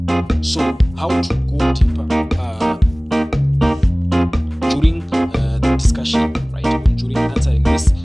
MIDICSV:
0, 0, Header, 1, 4, 480
1, 0, Start_track
1, 0, Tempo, 505051
1, 1724, Time_signature, 4, 2, 24, 8
1, 7641, End_track
2, 0, Start_track
2, 0, Title_t, "Clean electric guitar"
2, 0, Program_c, 0, 27
2, 78, Note_on_c, 0, 60, 78
2, 86, Note_on_c, 0, 65, 79
2, 94, Note_on_c, 0, 68, 94
2, 171, Note_off_c, 0, 60, 0
2, 175, Note_off_c, 0, 65, 0
2, 179, Note_off_c, 0, 68, 0
2, 558, Note_on_c, 0, 60, 73
2, 563, Note_on_c, 0, 65, 72
2, 573, Note_on_c, 0, 68, 101
2, 651, Note_off_c, 0, 60, 0
2, 654, Note_off_c, 0, 65, 0
2, 659, Note_off_c, 0, 68, 0
2, 1038, Note_on_c, 0, 60, 82
2, 1044, Note_on_c, 0, 65, 75
2, 1050, Note_on_c, 0, 68, 74
2, 1131, Note_off_c, 0, 60, 0
2, 1134, Note_off_c, 0, 65, 0
2, 1137, Note_off_c, 0, 68, 0
2, 1520, Note_on_c, 0, 60, 84
2, 1526, Note_on_c, 0, 65, 91
2, 1535, Note_on_c, 0, 68, 104
2, 1612, Note_off_c, 0, 60, 0
2, 1615, Note_off_c, 0, 65, 0
2, 1619, Note_off_c, 0, 68, 0
2, 1996, Note_on_c, 0, 58, 83
2, 2006, Note_on_c, 0, 63, 104
2, 2013, Note_on_c, 0, 67, 89
2, 2089, Note_off_c, 0, 58, 0
2, 2094, Note_off_c, 0, 63, 0
2, 2098, Note_off_c, 0, 67, 0
2, 2476, Note_on_c, 0, 58, 70
2, 2484, Note_on_c, 0, 63, 85
2, 2489, Note_on_c, 0, 67, 77
2, 2569, Note_off_c, 0, 58, 0
2, 2573, Note_off_c, 0, 63, 0
2, 2575, Note_off_c, 0, 67, 0
2, 2958, Note_on_c, 0, 58, 81
2, 2964, Note_on_c, 0, 63, 99
2, 2970, Note_on_c, 0, 67, 95
2, 3050, Note_off_c, 0, 58, 0
2, 3053, Note_off_c, 0, 63, 0
2, 3056, Note_off_c, 0, 67, 0
2, 3433, Note_on_c, 0, 58, 97
2, 3442, Note_on_c, 0, 63, 96
2, 3449, Note_on_c, 0, 67, 101
2, 3527, Note_off_c, 0, 58, 0
2, 3532, Note_off_c, 0, 63, 0
2, 3535, Note_off_c, 0, 67, 0
2, 3913, Note_on_c, 0, 60, 78
2, 3920, Note_on_c, 0, 65, 84
2, 3927, Note_on_c, 0, 68, 89
2, 4007, Note_off_c, 0, 60, 0
2, 4011, Note_off_c, 0, 65, 0
2, 4014, Note_off_c, 0, 68, 0
2, 4388, Note_on_c, 0, 60, 74
2, 4399, Note_on_c, 0, 65, 78
2, 4403, Note_on_c, 0, 68, 78
2, 4485, Note_off_c, 0, 60, 0
2, 4490, Note_off_c, 0, 65, 0
2, 4492, Note_off_c, 0, 68, 0
2, 4869, Note_on_c, 0, 60, 79
2, 4878, Note_on_c, 0, 65, 83
2, 4884, Note_on_c, 0, 68, 92
2, 4965, Note_off_c, 0, 60, 0
2, 4970, Note_off_c, 0, 65, 0
2, 4973, Note_off_c, 0, 68, 0
2, 5349, Note_on_c, 0, 60, 85
2, 5357, Note_on_c, 0, 65, 84
2, 5366, Note_on_c, 0, 68, 85
2, 5445, Note_off_c, 0, 60, 0
2, 5449, Note_off_c, 0, 65, 0
2, 5454, Note_off_c, 0, 68, 0
2, 5832, Note_on_c, 0, 58, 86
2, 5842, Note_on_c, 0, 63, 77
2, 5849, Note_on_c, 0, 67, 96
2, 5927, Note_off_c, 0, 58, 0
2, 5932, Note_off_c, 0, 63, 0
2, 5935, Note_off_c, 0, 67, 0
2, 6309, Note_on_c, 0, 58, 74
2, 6321, Note_on_c, 0, 63, 92
2, 6327, Note_on_c, 0, 67, 88
2, 6405, Note_off_c, 0, 58, 0
2, 6411, Note_off_c, 0, 63, 0
2, 6415, Note_off_c, 0, 67, 0
2, 6797, Note_on_c, 0, 58, 75
2, 6806, Note_on_c, 0, 63, 81
2, 6811, Note_on_c, 0, 67, 83
2, 6889, Note_off_c, 0, 58, 0
2, 6894, Note_off_c, 0, 63, 0
2, 6896, Note_off_c, 0, 67, 0
2, 7273, Note_on_c, 0, 58, 71
2, 7282, Note_on_c, 0, 63, 86
2, 7289, Note_on_c, 0, 67, 90
2, 7367, Note_off_c, 0, 58, 0
2, 7372, Note_off_c, 0, 63, 0
2, 7375, Note_off_c, 0, 67, 0
2, 7641, End_track
3, 0, Start_track
3, 0, Title_t, "Upright bass"
3, 0, Program_c, 1, 32
3, 0, Note_on_c, 1, 41, 91
3, 212, Note_off_c, 1, 41, 0
3, 284, Note_on_c, 1, 39, 85
3, 692, Note_off_c, 1, 39, 0
3, 763, Note_on_c, 1, 41, 88
3, 1172, Note_off_c, 1, 41, 0
3, 1243, Note_on_c, 1, 36, 91
3, 1651, Note_off_c, 1, 36, 0
3, 1723, Note_on_c, 1, 39, 103
3, 2131, Note_off_c, 1, 39, 0
3, 2202, Note_on_c, 1, 41, 84
3, 2610, Note_off_c, 1, 41, 0
3, 2681, Note_on_c, 1, 39, 87
3, 3089, Note_off_c, 1, 39, 0
3, 3162, Note_on_c, 1, 37, 97
3, 3400, Note_off_c, 1, 37, 0
3, 3446, Note_on_c, 1, 39, 88
3, 3615, Note_off_c, 1, 39, 0
3, 3643, Note_on_c, 1, 41, 107
3, 4051, Note_off_c, 1, 41, 0
3, 4118, Note_on_c, 1, 39, 91
3, 4528, Note_off_c, 1, 39, 0
3, 4598, Note_on_c, 1, 41, 100
3, 5008, Note_off_c, 1, 41, 0
3, 5082, Note_on_c, 1, 36, 101
3, 5490, Note_off_c, 1, 36, 0
3, 5560, Note_on_c, 1, 39, 101
3, 5969, Note_off_c, 1, 39, 0
3, 6040, Note_on_c, 1, 36, 84
3, 6449, Note_off_c, 1, 36, 0
3, 6516, Note_on_c, 1, 34, 93
3, 6927, Note_off_c, 1, 34, 0
3, 6997, Note_on_c, 1, 37, 84
3, 7237, Note_off_c, 1, 37, 0
3, 7272, Note_on_c, 1, 39, 89
3, 7446, Note_off_c, 1, 39, 0
3, 7479, Note_on_c, 1, 41, 95
3, 7641, Note_off_c, 1, 41, 0
3, 7641, End_track
4, 0, Start_track
4, 0, Title_t, "Drums"
4, 81, Note_on_c, 9, 42, 95
4, 176, Note_off_c, 9, 42, 0
4, 283, Note_on_c, 9, 37, 123
4, 378, Note_off_c, 9, 37, 0
4, 560, Note_on_c, 9, 42, 92
4, 655, Note_off_c, 9, 42, 0
4, 763, Note_on_c, 9, 36, 127
4, 858, Note_off_c, 9, 36, 0
4, 1047, Note_on_c, 9, 42, 97
4, 1142, Note_off_c, 9, 42, 0
4, 1239, Note_on_c, 9, 37, 91
4, 1334, Note_off_c, 9, 37, 0
4, 1516, Note_on_c, 9, 42, 91
4, 1611, Note_off_c, 9, 42, 0
4, 1724, Note_on_c, 9, 36, 124
4, 1819, Note_off_c, 9, 36, 0
4, 2000, Note_on_c, 9, 42, 91
4, 2095, Note_off_c, 9, 42, 0
4, 2197, Note_on_c, 9, 37, 118
4, 2292, Note_off_c, 9, 37, 0
4, 2476, Note_on_c, 9, 42, 95
4, 2571, Note_off_c, 9, 42, 0
4, 2680, Note_on_c, 9, 36, 124
4, 2775, Note_off_c, 9, 36, 0
4, 2964, Note_on_c, 9, 42, 96
4, 3059, Note_off_c, 9, 42, 0
4, 3162, Note_on_c, 9, 37, 111
4, 3257, Note_off_c, 9, 37, 0
4, 3438, Note_on_c, 9, 46, 54
4, 3533, Note_off_c, 9, 46, 0
4, 3641, Note_on_c, 9, 44, 69
4, 3642, Note_on_c, 9, 36, 114
4, 3736, Note_off_c, 9, 44, 0
4, 3737, Note_off_c, 9, 36, 0
4, 3916, Note_on_c, 9, 42, 93
4, 4012, Note_off_c, 9, 42, 0
4, 4119, Note_on_c, 9, 37, 115
4, 4214, Note_off_c, 9, 37, 0
4, 4396, Note_on_c, 9, 42, 89
4, 4491, Note_off_c, 9, 42, 0
4, 4598, Note_on_c, 9, 36, 116
4, 4693, Note_off_c, 9, 36, 0
4, 4884, Note_on_c, 9, 42, 98
4, 4979, Note_off_c, 9, 42, 0
4, 5079, Note_on_c, 9, 37, 100
4, 5174, Note_off_c, 9, 37, 0
4, 5355, Note_on_c, 9, 42, 96
4, 5450, Note_off_c, 9, 42, 0
4, 5561, Note_on_c, 9, 36, 119
4, 5656, Note_off_c, 9, 36, 0
4, 5835, Note_on_c, 9, 42, 95
4, 5930, Note_off_c, 9, 42, 0
4, 6036, Note_on_c, 9, 37, 106
4, 6131, Note_off_c, 9, 37, 0
4, 6313, Note_on_c, 9, 42, 90
4, 6408, Note_off_c, 9, 42, 0
4, 6517, Note_on_c, 9, 36, 124
4, 6612, Note_off_c, 9, 36, 0
4, 6801, Note_on_c, 9, 42, 87
4, 6896, Note_off_c, 9, 42, 0
4, 6996, Note_on_c, 9, 37, 97
4, 7091, Note_off_c, 9, 37, 0
4, 7274, Note_on_c, 9, 42, 88
4, 7369, Note_off_c, 9, 42, 0
4, 7480, Note_on_c, 9, 36, 115
4, 7575, Note_off_c, 9, 36, 0
4, 7641, End_track
0, 0, End_of_file